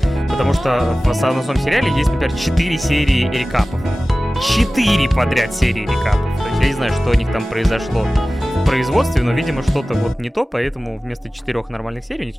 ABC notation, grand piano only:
X:1
M:4/4
L:1/16
Q:1/4=118
K:F#dor
V:1 name="Grand piano"
[B,DE] z [C,G,] [B,DE] z2 [B,DE] z2 [B,DE] z [C,G,] [DE] [C,G,] [B,DE] z | [B,DE] z [C,G,] [B,DE] z2 [B,DE] z2 [B,DE] z [C,G,] [DE] [C,G,] [B,DE] z | [A,EG] z F, [A,EG] z2 [A,EG] z2 [A,EG] z F, [EG] F, [A,EG] z | [A,EG] z F, [A,EG] z2 [A,EG] z2 [A,EG] z F, z [A,EG] F, [A,EG] |
[B,DE] z [C,G,] [B,DE] z2 [B,DE] z2 [B,DE] z [C,G,] [DE] [C,G,] [B,DE] z |]